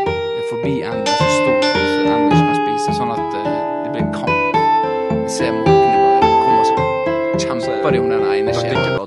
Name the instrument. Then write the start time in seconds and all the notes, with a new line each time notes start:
steel-string acoustic guitar
0.06 G2 A#4
0.63 G3
0.91 C4
1.06 D4
1.19 D3 C5
1.47 C4
1.62 D4
1.75 G3 A#4
2.05 D4
2.31 E3 G#4
2.88 G#3
3.17 E4
3.44 B2 D4
3.99 G#3
4.27 B4
4.54 A2 A4
4.83 C4
5.10 A3
5.39 E4
5.66 E3 G4
5.94 E4
6.21 A3 A4
6.50 E4
6.77 C3 C5
7.06 E4
7.33 G3
7.63 G4
7.90 G3
8.19 G4
8.46 A#2
8.75 C3 A#4